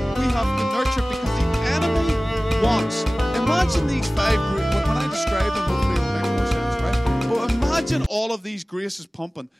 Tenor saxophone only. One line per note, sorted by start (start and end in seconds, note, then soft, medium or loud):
0.00 0.12 G3 medium
0.15 0.44 B3 medium
0.43 0.85 C4 medium
0.85 0.99 C4 medium
0.98 1.26 B3 medium
1.26 3.15 A3 medium
3.18 3.44 B3 medium
3.46 3.86 C4 medium
4.18 4.59 D4 medium
4.58 4.86 E4 medium
4.84 5.15 D4 medium
5.13 5.43 E4 medium
5.41 5.70 D4 medium
5.69 5.98 C4 medium
5.96 7.89 A#3 medium